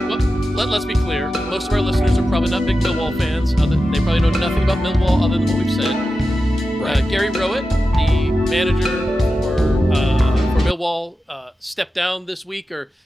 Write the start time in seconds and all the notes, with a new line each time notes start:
Already playing: G3 B3 D4 F#4 F#5 D6
0.20 G1, kick, closed hi-hat
0.42 closed hi-hat
0.57 closed hi-hat
0.95 kick, closed hi-hat
1.33 cross-stick, closed hi-hat
1.70 G1 G3 B3 D4 F#4, closed hi-hat
1.93 G4 D5 F#5, kick
2.07 A1 G3 B3 C4 E4 B4 B5, kick, closed hi-hat
2.46 muted fingered electric bass stroke, closed hi-hat
2.68 A1
2.81 cross-stick, closed hi-hat
3.07 muted fingered electric bass stroke
3.19 B1, kick, closed hi-hat
3.57 D2 F#3 A3 C4 E4 F#4 D5 C6, kick, closed hi-hat
3.82 muted fingered electric bass stroke
3.94 A1, closed hi-hat
4.19 kick
4.32 muted clean electric guitar stroke, muted fingered electric bass stroke, cross-stick, closed hi-hat
4.57 C2
4.69 C4 F#4 A4, closed hi-hat
4.95 F#1, kick
5.07 G1 A3 B3 D4 A4 E5 B5, kick, closed hi-hat
5.11 E4
5.47 closed hi-hat
5.82 B3 E4 A4, cross-stick, closed hi-hat
6.20 B1, kick, open hi-hat
6.58 closed hi-hat
6.95 kick, closed hi-hat
7.19 closed hi-hat
7.33 cross-stick, closed hi-hat
7.70 E1, closed hi-hat
7.93 B3 E4 A4, kick
8.07 F#1 A3 C4 E4 F#4 A5, kick, closed hi-hat
8.12 F#4
8.46 muted fingered electric bass stroke, closed hi-hat
8.69 F#1
8.81 F#4 C5, cross-stick, closed hi-hat
9.07 A4 D5, muted fingered electric bass stroke
9.20 G1 A4 E5, kick, closed hi-hat
9.42 F#4 C5, closed hi-hat
9.58 F1 A3 C4 D#4 G4 D#5 A5, kick, closed hi-hat
9.81 F2
9.95 A1, closed hi-hat
10.19 B1, kick, closed hi-hat
10.34 muted clean electric guitar stroke, snare
10.56 C2, snare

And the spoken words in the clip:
Well, let, let's be clear. Most of our listeners are probably not big Millwall fans, other than they probably know nothing about Millwall other than what we've said. Uh, Gary Rowett, the manager for uh, for Millwall, uh, stepped down this week, or